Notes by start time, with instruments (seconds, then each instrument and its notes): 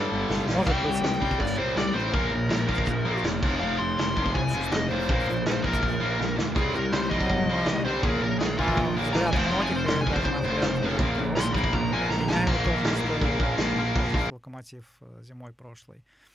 Already playing: distorted electric guitar G2 D3 G3, lead electric guitar A4
0.12 picked electric bass G1
0.30 picked electric bass G1, snare
0.47 picked electric bass A#1, snare
0.66 picked electric bass C2, distorted electric guitar C3 G3 C4, lead electric guitar G5, kick, crash
0.84 picked electric bass C2, distorted electric guitar C3 G3
1.01 picked electric bass C2, distorted electric guitar C3 G3, snare, crash
1.20 picked electric bass C2, distorted electric guitar C3 G3 C4, kick
1.31 kick
1.40 picked electric bass G1, distorted electric guitar C3 G3, lead electric guitar D5, kick, crash
1.56 picked electric bass C2, distorted electric guitar C3 G3 C4, lead electric guitar C5
1.75 picked electric bass C2, distorted electric guitar C3 G3, lead electric guitar D5, snare, crash
1.93 picked electric bass A1, distorted electric guitar C3 G3 C4, lead electric guitar C5
2.12 picked electric bass A#1, distorted electric guitar A#2 F3 A#3, lead electric guitar A#4, kick, crash
2.30 picked electric bass A#1, distorted electric guitar A#2 F3
2.49 picked electric bass A#1, distorted electric guitar A#2 F3, snare, crash
2.67 picked electric bass A#1, distorted electric guitar A#2 F3 A#3, kick
2.78 kick
2.86 picked electric bass A#1, distorted electric guitar A#2 F3, kick, crash
3.05 picked electric bass A#1, distorted electric guitar A#2 F3 A#3
3.24 picked electric bass E1, distorted electric guitar A#2 F3, snare, crash
3.43 picked electric bass F1, distorted electric guitar F2 C3 F3, kick, crash
3.60 picked electric bass F1, distorted electric guitar F2 C3 F3, lead electric guitar F5, crash
3.78 picked electric bass F1, distorted electric guitar F2 C3, lead electric guitar C6
3.98 picked electric bass F1, distorted electric guitar F2 C3, snare, crash
4.16 picked electric bass F1, distorted electric guitar F2 C3 F3, kick
4.26 kick
4.34 picked electric bass C2, distorted electric guitar F2 C3, lead electric guitar G#5, kick, crash
4.54 picked electric bass F1, distorted electric guitar F2 C3 F3
4.72 picked electric bass F1, distorted electric guitar F2 C3, lead electric guitar D#5, snare, crash
4.89 picked electric bass F1, distorted electric guitar F2 C3 F3, lead electric guitar C5
5.09 picked electric bass A#1, distorted electric guitar A#2 F3 A#3, kick, crash
5.28 picked electric bass A#1, distorted electric guitar A#2 F3
5.45 picked electric bass A#1, distorted electric guitar A#2 F3, lead electric guitar C5, snare, crash
5.62 picked electric bass A#1, distorted electric guitar A#2, lead electric guitar A#4, kick
5.67 distorted electric guitar F3 A#3
5.73 kick
5.83 picked electric bass A#1, distorted electric guitar A#2 F3, kick, crash
6.01 picked electric bass A#1, distorted electric guitar A#2 F3 A#3
6.19 picked electric bass A#1, distorted electric guitar A#2 F3, snare
6.36 picked electric bass D2, distorted electric guitar A#2 F3, snare
6.55 picked electric bass C2, distorted electric guitar C3 G3 C4, lead electric guitar G#4, kick, crash
6.75 picked electric bass C2, distorted electric guitar C3 G3, lead electric guitar A#4
6.92 picked electric bass C2, distorted electric guitar C3 G3, lead electric guitar C5, snare, crash
7.10 picked electric bass C2, distorted electric guitar C3 G3 C4, lead electric guitar D#5, kick
7.21 kick
7.29 picked electric bass G1, distorted electric guitar C3 G3, kick, crash
7.47 picked electric bass C2, distorted electric guitar C3 G3 C4
7.66 picked electric bass C2, distorted electric guitar C3 G3, snare, crash
7.84 picked electric bass C2, distorted electric guitar C3 G3 C4, lead electric guitar C5
8.03 picked electric bass A#1, distorted electric guitar A#2 F3 A#3, lead electric guitar G#4, kick, crash
8.20 picked electric bass A#1, distorted electric guitar A#2 F3, lead electric guitar A#4
8.39 picked electric bass A#1, distorted electric guitar A#2 F3, lead electric guitar G#4, snare, crash
8.58 picked electric bass A#1, distorted electric guitar A#2 F3 A#3, lead electric guitar F4, kick
8.68 kick
8.77 picked electric bass A#1, distorted electric guitar A#2 F3, kick, crash
8.95 picked electric bass A#1, distorted electric guitar A#2 F3 A#3
9.13 picked electric bass A#1, distorted electric guitar A#2 F3, lead electric guitar A#5, snare, crash
9.27 lead electric guitar G#5
9.32 picked electric bass F1, distorted electric guitar F2 C3 F3, kick, crash
9.38 lead electric guitar C5
9.50 picked electric bass F1, distorted electric guitar F2 C3 F3, lead electric guitar C6, crash
9.62 lead electric guitar G#5
9.69 picked electric bass F1, distorted electric guitar F2 C3
9.76 lead electric guitar C5
9.86 picked electric bass F1, distorted electric guitar F2, lead electric guitar C6, snare, crash
9.91 distorted electric guitar C3
10.01 lead electric guitar G#5
10.07 picked electric bass F1, distorted electric guitar F2 C3 F3, kick
10.13 lead electric guitar C5, kick
10.25 picked electric bass C2, distorted electric guitar F2 C3, lead electric guitar C5, kick, crash
10.44 picked electric bass F1, distorted electric guitar F2 C3 F3
10.61 picked electric bass F1, distorted electric guitar F2 C3, snare, crash
10.82 picked electric bass F1, distorted electric guitar F2 C3 F3
10.99 picked electric bass A#1, distorted electric guitar A#2 F3 A#3, kick, crash
11.18 picked electric bass A#1, distorted electric guitar A#2 F3
11.36 picked electric bass A#1, distorted electric guitar A#2 F3, lead electric guitar C6, snare, crash
11.54 picked electric bass A#1, distorted electric guitar A#2 F3 A#3, lead electric guitar B5, kick
11.64 kick
11.73 picked electric bass A#1, distorted electric guitar A#2 F3, lead electric guitar A#5, kick, crash
11.91 picked electric bass A#1, distorted electric guitar A#2 F3 A#3, lead electric guitar G#5
12.09 picked electric bass A#1, distorted electric guitar A#2 F3, lead electric guitar A#5, snare
12.27 picked electric bass A#1, distorted electric guitar A#2 F3, lead electric guitar A#5, snare
12.47 picked electric bass A#1, distorted electric guitar A#2 F3 A#3, kick, crash
12.65 picked electric bass A#1, distorted electric guitar A#2 F3 A#3, kick
12.83 picked electric bass A#1, distorted electric guitar A#2 F3 A#3, snare, open hi-hat
13.03 picked electric bass A#1, distorted electric guitar A#2 F3 A#3
13.21 picked electric bass A#1, distorted electric guitar A#2 F3 A#3, kick, open hi-hat
13.39 picked electric bass A#1, distorted electric guitar A#2 F3 A#3, kick
13.58 picked electric bass A#1, distorted electric guitar A#2 F3 A#3, snare, open hi-hat
13.75 picked electric bass A#1, distorted electric guitar A#2 F3 A#3
13.95 picked electric bass A#1, distorted electric guitar A#2 F3 A#3, kick, open hi-hat
14.14 picked electric bass A#1, distorted electric guitar A#2 F3 A#3, kick